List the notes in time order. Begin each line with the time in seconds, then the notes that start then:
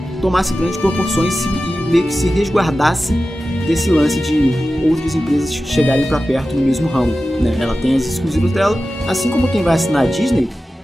Already playing: D2
0.09 F#4
0.19 B1
0.45 G#2 B3 D5
0.65 A4
0.83 F#2 A3
1.12 B1
1.20 F#4
1.39 B3
1.50 F#2
1.77 B1 F#4
1.95 D4 A4
2.14 B1 F#4
2.42 B1
2.51 B3
2.70 F#4
2.81 B1
3.07 D#2 A#3 A#4
3.27 A#4
3.46 F#2 A#3
3.75 D#2
3.84 F#4
4.02 A#3
4.12 D#2
4.39 C3 F#4
4.59 D#4
4.77 D#3 F#4
4.95 F#4
5.06 F#2
5.15 A#3
5.34 F#4
5.44 D#2
5.68 C3 A#3 D#5
5.91 A#4
6.09 A#1 A#3
6.37 D#2
6.43 C5
6.47 F#4
6.65 A#3
6.75 A#1
7.03 D#2 F#4
7.21 D#4
7.40 D#2 F#4
7.57 A#4
7.69 D#2
7.77 A#3
7.96 F#4
8.06 F2
8.32 F#2 A#3 C#4 C#5
8.53 A#4
8.71 A#2 A#3
9.00 F#2
9.09 F#4
9.28 A#3
9.39 F#2
9.66 E3 F#4
9.82 C#4 A#4
10.02 F#3 F#4
10.31 A#2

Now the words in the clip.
tomasse grandes proporções e meio que se resguardasse desse lance de outras empresas chegarem para perto no mesmo ramo. Né? Ela tem as exclusivas dela, assim como quem vai assinar a Disney